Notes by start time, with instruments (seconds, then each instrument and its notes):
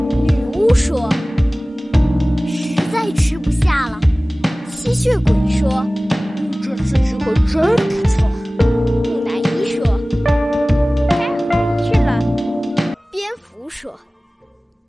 Already playing: tine electric piano A3 A#3 C4 D4 A#4
0.10 upright bass A#1, closed hi-hat
0.29 kick, closed hi-hat
0.53 muted upright bass stroke, closed hi-hat
0.69 upright bass D2, kick, closed hi-hat
0.97 closed hi-hat
1.11 snare, closed hi-hat
1.38 kick, closed hi-hat
1.52 closed hi-hat
1.78 closed hi-hat
1.93 upright bass C2, tine electric piano F3 A#3 D4 D#4, kick, closed hi-hat
2.20 closed hi-hat
2.38 closed hi-hat
2.63 closed hi-hat
2.77 snare, closed hi-hat
3.04 closed hi-hat
3.18 kick, closed hi-hat
3.44 upright bass A#1, closed hi-hat
3.62 kick, closed hi-hat
3.86 muted upright bass stroke, closed hi-hat
4.02 upright bass D2, kick, closed hi-hat
4.30 closed hi-hat
4.44 snare, closed hi-hat
4.72 closed hi-hat
4.86 upright bass B1, closed hi-hat
5.11 closed hi-hat
5.26 upright bass C2, tine electric piano G3 A3 D#4, kick, closed hi-hat
5.53 closed hi-hat
5.71 closed hi-hat
5.96 closed hi-hat
6.10 snare, closed hi-hat
6.37 closed hi-hat
6.53 closed hi-hat
6.77 upright bass C2, closed hi-hat
6.94 nylon-string guitar C4, kick, closed hi-hat
7.20 nylon-string guitar D4, muted upright bass stroke, closed hi-hat
7.36 upright bass D2, nylon-string guitar D#4, kick, closed hi-hat
7.62 nylon-string guitar F4, snare, closed hi-hat
7.78 nylon-string guitar G4, snare, closed hi-hat
8.05 nylon-string guitar A4, kick, closed hi-hat
8.19 kick, closed hi-hat
8.45 closed hi-hat
8.59 upright bass A#1, tine electric piano A#3 C4 D4 A4 A#4, kick, closed hi-hat
8.87 closed hi-hat
9.05 closed hi-hat
9.30 closed hi-hat
9.44 snare, closed hi-hat
9.71 closed hi-hat
9.85 kick, closed hi-hat
10.11 upright bass A1, closed hi-hat
10.26 tine electric piano D4 D5, kick, closed hi-hat
10.53 muted upright bass stroke, closed hi-hat
10.69 upright bass C2, kick, closed hi-hat
10.97 closed hi-hat
11.09 tine electric piano F4 F5, snare, closed hi-hat
11.39 closed hi-hat
11.50 upright bass A1, tine electric piano F4 F5, closed hi-hat
11.78 closed hi-hat
11.93 upright bass A#1, tine electric piano A3 C4 D4, kick, closed hi-hat
12.20 closed hi-hat
12.38 closed hi-hat
12.63 closed hi-hat
12.77 snare, closed hi-hat